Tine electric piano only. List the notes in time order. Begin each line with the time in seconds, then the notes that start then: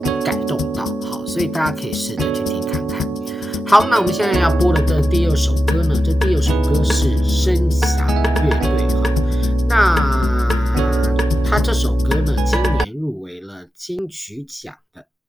0.03 B3 D4 F#4 A4
0.08 C#5
2.18 B3 D4 F#4 A4
2.22 C#5
3.80 E4 C#5
3.96 F#4 D5
4.22 A4 F#5
4.31 B3 D#4 E4 G#4
4.36 C#5
6.46 B3 D#4 E4 G#4
6.50 B4
7.82 F#5
8.08 B3 E4 G#4 D#5 G#5
8.16 E5
8.60 B3 D4 F#4 A4
8.65 C#5
10.75 B3 D4 F#4 A4
10.79 C#5
12.38 B4 G#5
12.53 D5 B5
12.80 A4 F#5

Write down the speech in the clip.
感动到。好，所以大家可以试着去听看看。好，那我们现在要播的的第二首歌呢，这第二首歌是声响乐队哈。那他这首歌呢，今年入围了金曲奖的，